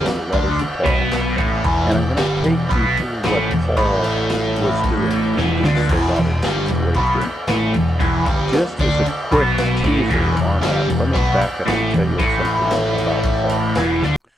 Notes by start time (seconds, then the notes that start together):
0.06 muted overdriven electric guitar stroke, muted picked electric bass stroke, snare, ride
0.32 D2 D3 D4, kick, ride
0.59 muted overdriven electric guitar stroke, muted picked electric bass stroke, ride
0.83 B1 B2 B3, kick, ride
1.11 snare, ride
1.37 A1 A2 A3, kick, ride
1.64 E1 E2 E3, kick, ride
1.91 E1 E2, ride
2.17 G1 G2 G3, snare, ride
2.44 E1 E2, ride
2.69 B1 B2 B3, kick, ride
2.97 muted overdriven electric guitar stroke, muted picked electric bass stroke, ride
3.23 A1 A2 A3, snare, ride
3.50 E1 E2, ride
3.77 A1 A2 A3, kick, ride
4.04 ride
4.30 snare, ride
4.56 ride
4.84 kick, ride
5.10 ride
5.37 E1 E2 E3, snare
5.63 D2 D3 D4, snare
5.76 snare
5.89 E1 E2 E3, kick, crash
6.16 E1 E2, ride
6.42 G1 G2 G3, snare, ride
6.68 E1 E2, ride
6.94 B1 B2 B3, kick, ride
7.21 muted picked electric bass stroke, muted overdriven electric guitar stroke, ride
7.47 A1 A2 A3, snare, ride
7.73 E1 E2, ride
7.99 E1 E2 E3, kick, ride
8.26 G1 G2 G3, kick, ride
8.52 muted picked electric bass stroke, muted overdriven electric guitar stroke, snare, ride
8.79 D2 D3 D4, kick, ride
9.05 muted picked electric bass stroke, muted overdriven electric guitar stroke, ride
9.31 B1 B2 B3, kick, ride
9.58 snare, ride
9.84 A1 A2 A3, kick, ride
10.10 E1 E2 E3, kick, ride
10.35 E1 E2, ride
10.61 G1 G2 G3, snare, ride
10.88 E1 E2, ride
11.14 B1 B2 B3, kick, ride
11.41 muted overdriven electric guitar stroke, muted picked electric bass stroke, ride
11.65 A1 A2 A3, snare, ride
11.92 E1 E2, ride
12.18 A1 A2 A3, kick, ride
12.45 ride
12.71 snare, ride
12.98 ride
13.23 kick, ride
13.49 ride
13.75 E1 E2 E3, snare, ride
14.02 D2 D3 D4, snare